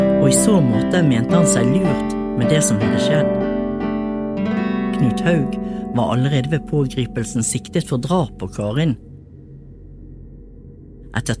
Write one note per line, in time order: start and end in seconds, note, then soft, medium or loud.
0.00 0.37 C3 medium
0.00 0.37 E3 medium
0.00 0.38 G3 medium
0.00 0.37 C4 medium
0.00 0.35 E4 medium
0.36 0.74 G3 soft
0.36 0.73 C4 soft
0.36 0.72 E4 soft
0.73 1.28 G3 soft
0.73 1.30 C4 soft
0.73 1.29 E4 soft
1.29 1.86 G3 medium
1.29 1.87 A3 medium
1.29 1.85 D4 medium
1.29 1.83 G4 medium
1.85 2.42 A3 soft
1.85 2.42 D4 soft
1.85 2.43 G4 medium
2.42 2.80 G3 medium
2.42 2.80 A3 medium
2.42 2.81 D4 medium
2.42 2.82 G4 medium
2.80 3.41 B2 medium
2.80 3.41 G3 medium
2.80 3.42 A3 medium
2.80 3.41 D4 medium
2.80 3.39 G4 medium
3.40 3.82 A3 soft
3.40 3.80 D4 soft
3.40 3.79 G4 soft
3.80 4.44 A3 soft
3.80 4.44 D4 soft
3.80 4.43 G4 soft
4.37 8.62 G3 medium
4.45 8.70 A3 medium
4.51 8.76 B3 medium
4.57 8.82 F#4 medium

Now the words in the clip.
og i så måte mente han seg lurt med det som hadde skjedd. Knut Haug var allerede ved pågripelsen siktet for drap på Karin. Etter